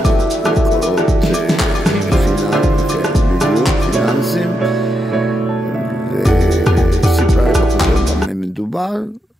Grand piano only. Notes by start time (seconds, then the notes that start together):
Already playing: E3 D4 E4 F#4 G4 A4 B4
0.05 E3 D4 F#4 G4 A4
0.45 E3 D4 F#4 G4 A4
0.97 E3 D4 F#4 G4 A4
2.11 D3 D4 E4 F4 G4 C5
2.52 D3 D4 E4 F4 G4 C5
3.41 D3 D4 E4 F4 G4 D5
3.93 B2 A3 D4 E4 C#5
4.59 B2 A3 D4 E4 C#5
5.11 B2 A3 D4 E4 C#5
5.49 A5
5.75 E5
6.25 E3 D4 G4 A4 F#5
7.03 E3 D4 G4 A4 F#5
7.44 E3 D4 F#4 A4 E5
7.51 G4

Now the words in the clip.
מקורות אה, מימון. פיננ- כן, בדיוק, פיננסים. וסיפרה לי פחות או יותר במה מדובר,